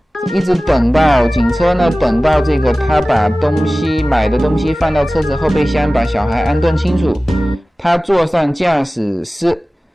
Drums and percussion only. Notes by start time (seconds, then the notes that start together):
0.26 snare
0.39 snare
0.54 snare
0.67 kick, ride
1.08 snare, hi-hat pedal, ride
1.36 kick
1.49 kick, ride
1.91 hi-hat pedal, ride
2.33 kick, ride
2.74 hi-hat pedal, ride
3.02 ride
3.16 kick, ride
3.57 hi-hat pedal, ride
3.85 ride
3.98 kick, ride
4.39 hi-hat pedal, ride
4.67 ride
4.80 kick, ride
5.22 hi-hat pedal, ride
5.49 snare, ride
6.05 hi-hat pedal, ride
6.32 ride
6.46 kick, ride
6.87 hi-hat pedal, ride
7.15 ride
7.28 snare, floor tom, ride bell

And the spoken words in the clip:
一直等到警车呢，等到这个他把东西买的东西放到车子后备箱，把小孩安顿清楚，他坐上驾驶室